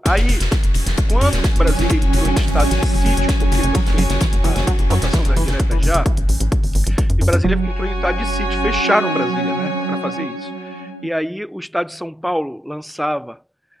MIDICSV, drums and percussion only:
0, 0, Header, 1, 2, 480
1, 0, Start_track
1, 0, Tempo, 461538
1, 60, Time_signature, 4, 2, 24, 8
1, 11518, End_track
2, 0, Start_track
2, 0, Title_t, "Drums"
2, 58, Note_on_c, 9, 51, 90
2, 59, Note_on_c, 9, 36, 113
2, 61, Note_on_c, 9, 42, 77
2, 162, Note_off_c, 9, 51, 0
2, 163, Note_off_c, 9, 36, 0
2, 165, Note_off_c, 9, 42, 0
2, 175, Note_on_c, 9, 38, 58
2, 180, Note_on_c, 9, 42, 55
2, 279, Note_off_c, 9, 38, 0
2, 284, Note_off_c, 9, 42, 0
2, 299, Note_on_c, 9, 51, 73
2, 301, Note_on_c, 9, 46, 100
2, 403, Note_off_c, 9, 51, 0
2, 405, Note_off_c, 9, 46, 0
2, 421, Note_on_c, 9, 42, 50
2, 422, Note_on_c, 9, 38, 57
2, 525, Note_off_c, 9, 42, 0
2, 526, Note_off_c, 9, 38, 0
2, 534, Note_on_c, 9, 38, 119
2, 540, Note_on_c, 9, 36, 123
2, 540, Note_on_c, 9, 42, 79
2, 540, Note_on_c, 9, 51, 90
2, 638, Note_off_c, 9, 38, 0
2, 644, Note_off_c, 9, 36, 0
2, 644, Note_off_c, 9, 42, 0
2, 644, Note_off_c, 9, 51, 0
2, 661, Note_on_c, 9, 42, 54
2, 765, Note_off_c, 9, 42, 0
2, 772, Note_on_c, 9, 51, 68
2, 781, Note_on_c, 9, 46, 108
2, 876, Note_off_c, 9, 51, 0
2, 885, Note_off_c, 9, 46, 0
2, 900, Note_on_c, 9, 42, 53
2, 903, Note_on_c, 9, 38, 55
2, 1004, Note_off_c, 9, 42, 0
2, 1007, Note_off_c, 9, 38, 0
2, 1013, Note_on_c, 9, 51, 79
2, 1020, Note_on_c, 9, 36, 117
2, 1020, Note_on_c, 9, 42, 82
2, 1117, Note_off_c, 9, 51, 0
2, 1124, Note_off_c, 9, 36, 0
2, 1124, Note_off_c, 9, 42, 0
2, 1141, Note_on_c, 9, 42, 56
2, 1245, Note_off_c, 9, 42, 0
2, 1260, Note_on_c, 9, 51, 72
2, 1261, Note_on_c, 9, 46, 99
2, 1364, Note_off_c, 9, 51, 0
2, 1365, Note_off_c, 9, 46, 0
2, 1380, Note_on_c, 9, 38, 56
2, 1381, Note_on_c, 9, 42, 54
2, 1484, Note_off_c, 9, 38, 0
2, 1485, Note_off_c, 9, 42, 0
2, 1496, Note_on_c, 9, 38, 110
2, 1497, Note_on_c, 9, 51, 86
2, 1499, Note_on_c, 9, 36, 122
2, 1501, Note_on_c, 9, 42, 77
2, 1600, Note_off_c, 9, 38, 0
2, 1601, Note_off_c, 9, 51, 0
2, 1603, Note_off_c, 9, 36, 0
2, 1605, Note_off_c, 9, 42, 0
2, 1621, Note_on_c, 9, 42, 49
2, 1725, Note_off_c, 9, 42, 0
2, 1739, Note_on_c, 9, 51, 68
2, 1740, Note_on_c, 9, 46, 102
2, 1843, Note_off_c, 9, 51, 0
2, 1844, Note_off_c, 9, 46, 0
2, 1861, Note_on_c, 9, 42, 53
2, 1864, Note_on_c, 9, 38, 49
2, 1965, Note_off_c, 9, 42, 0
2, 1968, Note_off_c, 9, 38, 0
2, 1971, Note_on_c, 9, 51, 91
2, 1980, Note_on_c, 9, 36, 123
2, 1981, Note_on_c, 9, 42, 81
2, 2075, Note_off_c, 9, 51, 0
2, 2084, Note_off_c, 9, 36, 0
2, 2085, Note_off_c, 9, 42, 0
2, 2101, Note_on_c, 9, 42, 51
2, 2205, Note_off_c, 9, 42, 0
2, 2216, Note_on_c, 9, 51, 68
2, 2221, Note_on_c, 9, 46, 107
2, 2320, Note_off_c, 9, 51, 0
2, 2325, Note_off_c, 9, 46, 0
2, 2341, Note_on_c, 9, 42, 52
2, 2445, Note_off_c, 9, 42, 0
2, 2458, Note_on_c, 9, 38, 113
2, 2460, Note_on_c, 9, 36, 124
2, 2461, Note_on_c, 9, 42, 81
2, 2462, Note_on_c, 9, 46, 75
2, 2562, Note_off_c, 9, 38, 0
2, 2564, Note_off_c, 9, 36, 0
2, 2565, Note_off_c, 9, 42, 0
2, 2566, Note_off_c, 9, 46, 0
2, 2581, Note_on_c, 9, 42, 56
2, 2587, Note_on_c, 9, 51, 40
2, 2685, Note_off_c, 9, 42, 0
2, 2691, Note_off_c, 9, 51, 0
2, 2701, Note_on_c, 9, 46, 115
2, 2703, Note_on_c, 9, 51, 71
2, 2805, Note_off_c, 9, 46, 0
2, 2807, Note_off_c, 9, 51, 0
2, 2816, Note_on_c, 9, 38, 55
2, 2821, Note_on_c, 9, 42, 55
2, 2920, Note_off_c, 9, 38, 0
2, 2925, Note_off_c, 9, 42, 0
2, 2940, Note_on_c, 9, 36, 115
2, 2940, Note_on_c, 9, 51, 84
2, 2941, Note_on_c, 9, 42, 83
2, 3044, Note_off_c, 9, 36, 0
2, 3044, Note_off_c, 9, 51, 0
2, 3045, Note_off_c, 9, 42, 0
2, 3061, Note_on_c, 9, 46, 63
2, 3165, Note_off_c, 9, 46, 0
2, 3180, Note_on_c, 9, 46, 107
2, 3180, Note_on_c, 9, 51, 63
2, 3284, Note_off_c, 9, 46, 0
2, 3284, Note_off_c, 9, 51, 0
2, 3300, Note_on_c, 9, 42, 53
2, 3404, Note_off_c, 9, 42, 0
2, 3418, Note_on_c, 9, 38, 121
2, 3420, Note_on_c, 9, 36, 120
2, 3420, Note_on_c, 9, 42, 82
2, 3427, Note_on_c, 9, 51, 82
2, 3522, Note_off_c, 9, 38, 0
2, 3524, Note_off_c, 9, 36, 0
2, 3524, Note_off_c, 9, 42, 0
2, 3531, Note_off_c, 9, 51, 0
2, 3540, Note_on_c, 9, 42, 53
2, 3644, Note_off_c, 9, 42, 0
2, 3657, Note_on_c, 9, 38, 46
2, 3660, Note_on_c, 9, 46, 109
2, 3662, Note_on_c, 9, 51, 61
2, 3761, Note_off_c, 9, 38, 0
2, 3764, Note_off_c, 9, 46, 0
2, 3766, Note_off_c, 9, 51, 0
2, 3780, Note_on_c, 9, 42, 55
2, 3884, Note_off_c, 9, 42, 0
2, 3896, Note_on_c, 9, 51, 83
2, 3899, Note_on_c, 9, 36, 126
2, 3899, Note_on_c, 9, 42, 82
2, 4000, Note_off_c, 9, 51, 0
2, 4003, Note_off_c, 9, 36, 0
2, 4003, Note_off_c, 9, 42, 0
2, 4015, Note_on_c, 9, 38, 63
2, 4020, Note_on_c, 9, 42, 54
2, 4119, Note_off_c, 9, 38, 0
2, 4124, Note_off_c, 9, 42, 0
2, 4140, Note_on_c, 9, 46, 109
2, 4143, Note_on_c, 9, 51, 66
2, 4244, Note_off_c, 9, 46, 0
2, 4247, Note_off_c, 9, 51, 0
2, 4255, Note_on_c, 9, 38, 51
2, 4261, Note_on_c, 9, 42, 52
2, 4359, Note_off_c, 9, 38, 0
2, 4365, Note_off_c, 9, 42, 0
2, 4373, Note_on_c, 9, 51, 92
2, 4379, Note_on_c, 9, 36, 121
2, 4380, Note_on_c, 9, 38, 102
2, 4381, Note_on_c, 9, 42, 81
2, 4477, Note_off_c, 9, 51, 0
2, 4483, Note_off_c, 9, 36, 0
2, 4484, Note_off_c, 9, 38, 0
2, 4485, Note_off_c, 9, 42, 0
2, 4501, Note_on_c, 9, 42, 55
2, 4605, Note_off_c, 9, 42, 0
2, 4620, Note_on_c, 9, 46, 113
2, 4630, Note_on_c, 9, 51, 67
2, 4724, Note_off_c, 9, 46, 0
2, 4734, Note_off_c, 9, 51, 0
2, 4741, Note_on_c, 9, 42, 55
2, 4744, Note_on_c, 9, 38, 58
2, 4845, Note_off_c, 9, 42, 0
2, 4848, Note_off_c, 9, 38, 0
2, 4860, Note_on_c, 9, 36, 118
2, 4861, Note_on_c, 9, 42, 80
2, 4863, Note_on_c, 9, 51, 86
2, 4964, Note_off_c, 9, 36, 0
2, 4965, Note_off_c, 9, 42, 0
2, 4967, Note_off_c, 9, 51, 0
2, 4981, Note_on_c, 9, 42, 52
2, 5085, Note_off_c, 9, 42, 0
2, 5100, Note_on_c, 9, 46, 112
2, 5102, Note_on_c, 9, 51, 72
2, 5204, Note_off_c, 9, 46, 0
2, 5206, Note_off_c, 9, 51, 0
2, 5220, Note_on_c, 9, 42, 54
2, 5221, Note_on_c, 9, 38, 56
2, 5324, Note_off_c, 9, 42, 0
2, 5325, Note_off_c, 9, 38, 0
2, 5340, Note_on_c, 9, 36, 127
2, 5340, Note_on_c, 9, 42, 83
2, 5344, Note_on_c, 9, 38, 111
2, 5348, Note_on_c, 9, 51, 84
2, 5444, Note_off_c, 9, 36, 0
2, 5444, Note_off_c, 9, 42, 0
2, 5448, Note_off_c, 9, 38, 0
2, 5452, Note_off_c, 9, 51, 0
2, 5460, Note_on_c, 9, 42, 53
2, 5564, Note_off_c, 9, 42, 0
2, 5580, Note_on_c, 9, 46, 111
2, 5588, Note_on_c, 9, 51, 69
2, 5684, Note_off_c, 9, 46, 0
2, 5692, Note_off_c, 9, 51, 0
2, 5695, Note_on_c, 9, 38, 45
2, 5700, Note_on_c, 9, 42, 55
2, 5799, Note_off_c, 9, 38, 0
2, 5804, Note_off_c, 9, 42, 0
2, 5820, Note_on_c, 9, 36, 121
2, 5820, Note_on_c, 9, 42, 76
2, 5924, Note_off_c, 9, 36, 0
2, 5924, Note_off_c, 9, 42, 0
2, 5941, Note_on_c, 9, 42, 49
2, 6045, Note_off_c, 9, 42, 0
2, 6060, Note_on_c, 9, 46, 105
2, 6164, Note_off_c, 9, 46, 0
2, 6181, Note_on_c, 9, 42, 51
2, 6285, Note_off_c, 9, 42, 0
2, 6300, Note_on_c, 9, 36, 127
2, 6300, Note_on_c, 9, 42, 79
2, 6404, Note_off_c, 9, 36, 0
2, 6404, Note_off_c, 9, 42, 0
2, 6421, Note_on_c, 9, 42, 53
2, 6525, Note_off_c, 9, 42, 0
2, 6541, Note_on_c, 9, 46, 115
2, 6645, Note_off_c, 9, 46, 0
2, 6662, Note_on_c, 9, 42, 53
2, 6766, Note_off_c, 9, 42, 0
2, 6780, Note_on_c, 9, 36, 121
2, 6781, Note_on_c, 9, 42, 78
2, 6884, Note_off_c, 9, 36, 0
2, 6885, Note_off_c, 9, 42, 0
2, 6901, Note_on_c, 9, 46, 63
2, 7005, Note_off_c, 9, 46, 0
2, 7021, Note_on_c, 9, 46, 107
2, 7125, Note_off_c, 9, 46, 0
2, 7141, Note_on_c, 9, 42, 51
2, 7245, Note_off_c, 9, 42, 0
2, 7260, Note_on_c, 9, 36, 120
2, 7261, Note_on_c, 9, 42, 78
2, 7364, Note_off_c, 9, 36, 0
2, 7365, Note_off_c, 9, 42, 0
2, 7381, Note_on_c, 9, 42, 53
2, 7485, Note_off_c, 9, 42, 0
2, 7502, Note_on_c, 9, 46, 107
2, 7606, Note_off_c, 9, 46, 0
2, 7622, Note_on_c, 9, 42, 53
2, 7726, Note_off_c, 9, 42, 0
2, 11518, End_track
0, 0, End_of_file